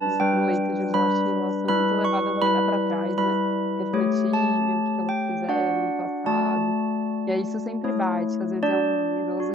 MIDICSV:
0, 0, Header, 1, 2, 480
1, 0, Start_track
1, 0, Key_signature, 2, "major"
1, 0, Tempo, 755668
1, 1063, Time_signature, 3, 2, 24, 8
1, 2991, Tempo, 779221
1, 5966, End_track
2, 0, Start_track
2, 0, Title_t, "Handbells"
2, 0, Program_c, 0, 14
2, 0, Note_on_c, 0, 55, 66
2, 0, Note_on_c, 0, 62, 57
2, 0, Note_on_c, 0, 71, 58
2, 0, Note_on_c, 0, 81, 98
2, 101, Note_off_c, 0, 62, 0
2, 101, Note_off_c, 0, 71, 0
2, 102, Note_off_c, 0, 55, 0
2, 104, Note_off_c, 0, 81, 0
2, 126, Note_on_c, 0, 62, 53
2, 126, Note_on_c, 0, 79, 101
2, 129, Note_on_c, 0, 55, 66
2, 132, Note_on_c, 0, 71, 55
2, 580, Note_off_c, 0, 79, 0
2, 585, Note_off_c, 0, 62, 0
2, 586, Note_off_c, 0, 55, 0
2, 588, Note_off_c, 0, 71, 0
2, 594, Note_on_c, 0, 71, 52
2, 597, Note_on_c, 0, 83, 101
2, 598, Note_on_c, 0, 62, 57
2, 599, Note_on_c, 0, 55, 70
2, 1046, Note_off_c, 0, 83, 0
2, 1050, Note_off_c, 0, 71, 0
2, 1051, Note_off_c, 0, 62, 0
2, 1052, Note_off_c, 0, 55, 0
2, 1067, Note_on_c, 0, 71, 60
2, 1070, Note_on_c, 0, 83, 108
2, 1074, Note_on_c, 0, 55, 70
2, 1074, Note_on_c, 0, 64, 58
2, 1296, Note_off_c, 0, 83, 0
2, 1299, Note_on_c, 0, 85, 104
2, 1529, Note_off_c, 0, 71, 0
2, 1530, Note_off_c, 0, 64, 0
2, 1530, Note_off_c, 0, 85, 0
2, 1531, Note_off_c, 0, 55, 0
2, 1535, Note_on_c, 0, 83, 108
2, 1536, Note_on_c, 0, 71, 53
2, 1537, Note_on_c, 0, 64, 52
2, 1538, Note_on_c, 0, 55, 68
2, 2001, Note_off_c, 0, 83, 0
2, 2007, Note_off_c, 0, 64, 0
2, 2007, Note_off_c, 0, 71, 0
2, 2008, Note_off_c, 0, 55, 0
2, 2019, Note_on_c, 0, 83, 100
2, 2021, Note_on_c, 0, 55, 63
2, 2022, Note_on_c, 0, 71, 53
2, 2023, Note_on_c, 0, 64, 56
2, 2486, Note_off_c, 0, 83, 0
2, 2492, Note_off_c, 0, 55, 0
2, 2492, Note_off_c, 0, 71, 0
2, 2493, Note_off_c, 0, 64, 0
2, 2499, Note_on_c, 0, 57, 67
2, 2501, Note_on_c, 0, 67, 55
2, 2501, Note_on_c, 0, 73, 59
2, 2753, Note_on_c, 0, 81, 98
2, 3210, Note_off_c, 0, 81, 0
2, 3224, Note_on_c, 0, 79, 84
2, 3435, Note_off_c, 0, 57, 0
2, 3436, Note_off_c, 0, 67, 0
2, 3436, Note_off_c, 0, 73, 0
2, 3453, Note_off_c, 0, 79, 0
2, 3469, Note_on_c, 0, 66, 44
2, 3469, Note_on_c, 0, 74, 49
2, 3470, Note_on_c, 0, 62, 54
2, 3475, Note_on_c, 0, 78, 83
2, 3929, Note_off_c, 0, 78, 0
2, 3931, Note_off_c, 0, 62, 0
2, 3931, Note_off_c, 0, 66, 0
2, 3931, Note_off_c, 0, 74, 0
2, 3946, Note_on_c, 0, 74, 48
2, 3948, Note_on_c, 0, 81, 84
2, 3949, Note_on_c, 0, 66, 47
2, 3950, Note_on_c, 0, 57, 57
2, 4891, Note_off_c, 0, 74, 0
2, 4892, Note_off_c, 0, 57, 0
2, 4892, Note_off_c, 0, 66, 0
2, 4920, Note_on_c, 0, 73, 44
2, 4921, Note_on_c, 0, 64, 44
2, 4923, Note_on_c, 0, 57, 54
2, 5135, Note_off_c, 0, 81, 0
2, 5387, Note_off_c, 0, 73, 0
2, 5388, Note_off_c, 0, 64, 0
2, 5389, Note_off_c, 0, 57, 0
2, 5405, Note_on_c, 0, 74, 97
2, 5406, Note_on_c, 0, 62, 73
2, 5880, Note_on_c, 0, 66, 55
2, 5966, Note_off_c, 0, 62, 0
2, 5966, Note_off_c, 0, 66, 0
2, 5966, Note_off_c, 0, 74, 0
2, 5966, End_track
0, 0, End_of_file